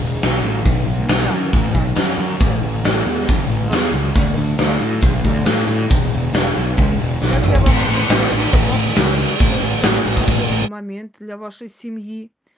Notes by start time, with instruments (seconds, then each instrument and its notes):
0.01 picked electric bass E1, open hi-hat
0.22 picked electric bass B1, snare, open hi-hat
0.44 picked electric bass A1, open hi-hat
0.65 picked electric bass B1, kick, open hi-hat
0.86 picked electric bass B1, open hi-hat
1.08 picked electric bass B1, snare, open hi-hat
1.30 picked electric bass F#2, open hi-hat
1.53 picked electric bass A1, kick, open hi-hat
1.74 picked electric bass B1, kick, open hi-hat
1.96 picked electric bass F#2, snare, open hi-hat
2.18 picked electric bass F#2, open hi-hat
2.40 picked electric bass A1, kick, open hi-hat
2.62 picked electric bass A1, open hi-hat
2.84 picked electric bass A1, snare, open hi-hat
3.06 picked electric bass E2, open hi-hat
3.20 snare
3.28 picked electric bass F#1, kick, open hi-hat
3.48 picked electric bass A1, open hi-hat
3.70 picked electric bass E2, snare, open hi-hat
3.93 picked electric bass C#2, open hi-hat
4.14 picked electric bass D2, kick, open hi-hat
4.36 picked electric bass D2, open hi-hat
4.58 picked electric bass D2, snare, open hi-hat
4.80 picked electric bass A2, open hi-hat
5.01 picked electric bass B1, kick, open hi-hat
5.24 picked electric bass D2, kick, open hi-hat
5.46 picked electric bass A2, snare, open hi-hat
5.67 picked electric bass A2, open hi-hat
5.90 picked electric bass E1, kick, open hi-hat
6.12 picked electric bass E1, open hi-hat
6.33 picked electric bass E1, snare, open hi-hat
6.56 picked electric bass B1, open hi-hat
6.77 picked electric bass C#2, kick, open hi-hat
6.99 picked electric bass E1, open hi-hat
7.22 picked electric bass B1, snare
7.33 kick
7.43 picked electric bass G#1, mid tom
7.55 kick
7.66 picked electric bass A1, kick, crash
7.78 snare
7.87 picked electric bass A1, crash
8.09 picked electric bass A1, snare, crash
8.32 picked electric bass A1, crash
8.53 picked electric bass A1, kick, crash
8.74 picked electric bass A1, crash
8.96 picked electric bass C#2, snare, crash
9.18 crash
9.39 picked electric bass A1, kick, crash
9.51 snare
9.61 picked electric bass A1, crash
9.83 picked electric bass A1, snare, crash
9.95 snare
10.06 picked electric bass A1, crash
10.17 kick
10.27 picked electric bass A1, kick, crash
10.49 picked electric bass A1, crash